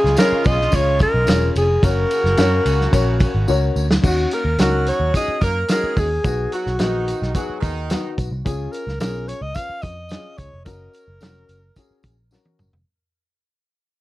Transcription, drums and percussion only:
0.05 snare
0.17 snare, ride, tambourine
0.44 kick, ride, tambourine
0.61 snare
0.72 kick, ride, tambourine
0.99 kick, ride, tambourine
1.27 snare, ride, tambourine
1.56 ride, tambourine
1.83 kick, ride, tambourine
2.11 ride, tambourine
2.25 snare
2.37 snare, ride, tambourine
2.66 ride, tambourine
2.81 snare
2.93 kick, ride, tambourine
3.20 kick, ride, tambourine
3.48 tambourine
3.76 tambourine
3.91 snare
4.04 kick, crash, tambourine
4.31 closed hi-hat, tambourine
4.58 snare, closed hi-hat, tambourine
4.86 closed hi-hat, tambourine
5.14 kick, closed hi-hat, tambourine
5.41 kick, closed hi-hat, tambourine
5.68 snare, closed hi-hat, tambourine
5.97 kick, open hi-hat, tambourine
6.24 kick, closed hi-hat, tambourine
6.52 closed hi-hat, tambourine
6.66 snare
6.79 snare, closed hi-hat, tambourine
7.08 closed hi-hat, tambourine
7.22 snare
7.35 kick, closed hi-hat, tambourine
7.62 kick, closed hi-hat, tambourine
7.90 snare, closed hi-hat, tambourine
8.18 kick, closed hi-hat, tambourine
8.46 kick, closed hi-hat, tambourine
8.73 closed hi-hat, tambourine
8.88 snare
9.00 snare, closed hi-hat, tambourine
9.28 closed hi-hat, tambourine
9.55 kick, closed hi-hat, tambourine
9.82 kick, closed hi-hat, tambourine
10.09 snare, closed hi-hat, tambourine
10.38 kick, closed hi-hat, tambourine
10.66 kick, closed hi-hat, tambourine
10.93 closed hi-hat, tambourine
11.21 snare, closed hi-hat, tambourine
11.49 closed hi-hat, tambourine
11.76 kick, closed hi-hat, tambourine
12.03 kick, closed hi-hat, tambourine
12.31 snare, tambourine
12.45 high tom
12.59 mid tom, tambourine
12.73 floor tom

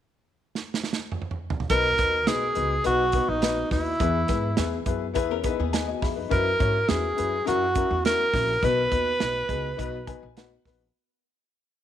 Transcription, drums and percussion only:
0.55 snare
0.74 snare
0.84 snare
0.93 snare
1.12 mid tom
1.22 mid tom
1.31 mid tom
1.50 floor tom
1.60 floor tom
1.70 kick, closed hi-hat
1.98 kick, snare, closed hi-hat
2.27 snare, closed hi-hat
2.55 closed hi-hat
2.84 closed hi-hat
3.12 kick, closed hi-hat
3.42 snare, closed hi-hat
3.71 kick, snare, open hi-hat
4.00 kick, closed hi-hat
4.28 kick, snare, closed hi-hat
4.57 snare, closed hi-hat
4.86 kick, closed hi-hat
5.15 kick, closed hi-hat
5.44 kick, closed hi-hat
5.73 snare, closed hi-hat
6.02 kick, snare, open hi-hat
6.31 kick, closed hi-hat
6.60 kick, closed hi-hat
6.89 snare, closed hi-hat
7.18 closed hi-hat
7.47 closed hi-hat
7.75 kick, closed hi-hat
8.05 snare, closed hi-hat
8.34 kick, snare, open hi-hat
8.63 kick, closed hi-hat
8.92 kick, closed hi-hat
9.20 snare, closed hi-hat
9.49 kick, closed hi-hat
9.79 kick, closed hi-hat
10.07 kick, closed hi-hat
10.37 snare, closed hi-hat
10.65 kick, snare, open hi-hat

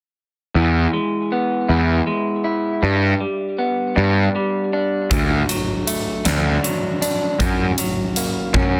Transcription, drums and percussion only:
5.11 kick, closed hi-hat
5.49 closed hi-hat
5.87 closed hi-hat
6.25 snare, closed hi-hat
6.64 closed hi-hat
7.02 closed hi-hat
7.40 kick, closed hi-hat
7.78 closed hi-hat
8.16 closed hi-hat
8.54 kick, high tom

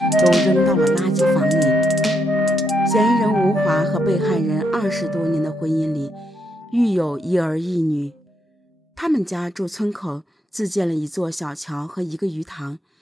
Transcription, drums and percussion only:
0.12 closed hi-hat
0.19 closed hi-hat
0.26 closed hi-hat
0.33 finger snap, snare, closed hi-hat
0.87 closed hi-hat
0.98 closed hi-hat
1.19 closed hi-hat
1.51 closed hi-hat
1.62 closed hi-hat
1.83 closed hi-hat
1.90 closed hi-hat
1.98 closed hi-hat
2.04 finger snap, snare, closed hi-hat
2.48 closed hi-hat
2.58 closed hi-hat
2.69 closed hi-hat

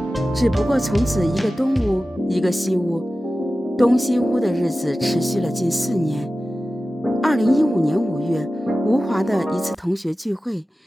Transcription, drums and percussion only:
0.16 closed hi-hat, shaker
0.53 kick, closed hi-hat
0.95 kick, closed hi-hat, shaker
1.37 finger snap, snare, closed hi-hat
1.76 kick, snare, shaker

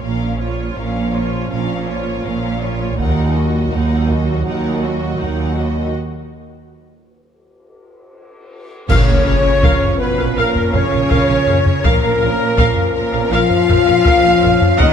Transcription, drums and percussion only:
2.98 taiko
4.10 taiko
8.89 concert bass drum, taiko, crash
9.63 taiko
9.82 taiko low
10.55 taiko low
10.74 taiko low
11.11 taiko
11.48 taiko low
11.66 taiko low
11.84 taiko
12.58 taiko
12.77 taiko low
13.51 taiko low
13.69 taiko low
14.05 taiko
14.43 taiko low
14.62 taiko low
14.80 taiko

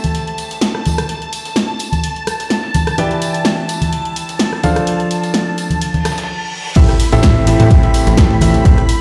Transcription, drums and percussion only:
0.04 closed hi-hat, tambourine, high conga
0.14 closed hi-hat, ride, tambourine
0.27 closed hi-hat
0.38 closed hi-hat, ride, tambourine
0.51 snare, closed hi-hat, tambourine
0.61 snare, closed hi-hat, ride, tambourine
0.75 cross-stick, snare
0.86 closed hi-hat, ride, tambourine, high conga
0.98 cross-stick, closed hi-hat, tambourine
1.09 closed hi-hat, ride, tambourine
1.22 closed hi-hat, ride
1.33 closed hi-hat, ride, tambourine
1.45 snare, closed hi-hat, tambourine
1.56 snare, closed hi-hat, ride, tambourine
1.69 ride
1.79 closed hi-hat, ride, tambourine
1.92 closed hi-hat, tambourine, high conga
2.03 closed hi-hat, ride, tambourine
2.16 closed hi-hat
2.27 cross-stick, closed hi-hat, ride, tambourine
2.40 snare, closed hi-hat, tambourine
2.50 snare, closed hi-hat, open hi-hat, tambourine
2.64 snare
2.74 closed hi-hat, ride, tambourine, high conga
2.87 cross-stick, snare, closed hi-hat, tambourine
2.98 closed hi-hat, ride, tambourine
3.11 snare, closed hi-hat
3.22 closed hi-hat, ride, tambourine
3.34 closed hi-hat, ride, tambourine
3.45 snare, closed hi-hat, ride, tambourine
3.69 closed hi-hat, ride, tambourine
3.81 closed hi-hat, tambourine, high conga
3.93 closed hi-hat, ride, tambourine
4.05 closed hi-hat
4.16 closed hi-hat, ride, tambourine
4.29 snare, closed hi-hat, tambourine
4.39 snare, closed hi-hat, ride, tambourine
4.53 cross-stick, snare
4.63 closed hi-hat, ride, tambourine, high conga
4.76 cross-stick, closed hi-hat, tambourine
4.87 closed hi-hat, ride, tambourine
5.00 closed hi-hat, ride
5.11 closed hi-hat, ride, tambourine
5.23 snare, closed hi-hat, tambourine
5.34 snare, closed hi-hat, ride, tambourine
5.47 ride
5.58 closed hi-hat, ride, tambourine
5.70 closed hi-hat, tambourine, high conga
5.81 closed hi-hat, ride, tambourine
5.94 closed hi-hat, high conga
6.05 cross-stick, snare, closed hi-hat, ride, tambourine
6.12 snare, ride
6.17 snare, closed hi-hat, ride, tambourine
6.23 snare, ride
6.76 kick, closed hi-hat, crash, ride, tambourine
6.89 cross-stick, snare, closed hi-hat
7.00 open hi-hat, ride, tambourine
7.12 closed hi-hat, ride, tambourine
7.23 kick, snare, closed hi-hat, ride
7.47 open hi-hat, ride, tambourine
7.60 closed hi-hat, tambourine, high conga
7.71 kick, closed hi-hat, ride, tambourine
7.83 closed hi-hat
7.94 open hi-hat, ride, tambourine
8.07 snare, closed hi-hat, tambourine
8.17 kick, snare, closed hi-hat, ride
8.31 snare
8.41 cross-stick, open hi-hat, ride, tambourine, high conga
8.54 closed hi-hat, tambourine
8.65 kick, closed hi-hat, ride, tambourine
8.78 cross-stick, closed hi-hat, ride
8.89 open hi-hat, ride, tambourine

